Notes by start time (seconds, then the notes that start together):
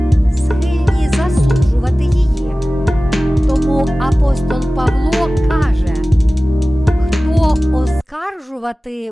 Already playing: C3 G3 A#3 D#4 F4 G4
0.12 C2 F4, kick, closed hi-hat
0.37 closed hi-hat
0.51 cross-stick
0.62 closed hi-hat
0.87 C2 G4, kick, cross-stick, closed hi-hat
1.12 D#4, snare, closed hi-hat
1.24 A#1
1.37 C3, kick, closed hi-hat
1.43 closed hi-hat
1.50 cross-stick, closed hi-hat
1.56 closed hi-hat
1.62 C2, kick, closed hi-hat
1.87 C2, closed hi-hat
2.12 F1 F3 A3 G4, kick, closed hi-hat
2.37 closed hi-hat
2.62 closed hi-hat
2.87 F1 F4, kick, cross-stick, closed hi-hat
3.12 D#4, snare, closed hi-hat
3.37 F1, kick, closed hi-hat
3.43 closed hi-hat
3.49 closed hi-hat
3.56 closed hi-hat
3.62 closed hi-hat
3.87 F4, closed hi-hat
4.12 F1 F4, kick, closed hi-hat
4.37 closed hi-hat
4.50 cross-stick
4.62 closed hi-hat
4.86 F1 G4, kick, cross-stick, closed hi-hat
5.12 A4, snare, closed hi-hat
5.37 F1, kick, closed hi-hat
5.51 cross-stick
5.62 F1, kick, closed hi-hat
5.87 F1, closed hi-hat
5.95 closed hi-hat
6.04 closed hi-hat
6.12 C2 G3 A#3 G4, kick, closed hi-hat
6.20 closed hi-hat
6.29 closed hi-hat
6.37 closed hi-hat
6.62 closed hi-hat
6.87 C2 F4, kick, cross-stick, closed hi-hat
7.12 D#4, snare, closed hi-hat
7.37 C2, kick, closed hi-hat
7.43 closed hi-hat
7.49 closed hi-hat
7.56 closed hi-hat
7.62 closed hi-hat
7.87 F4, closed hi-hat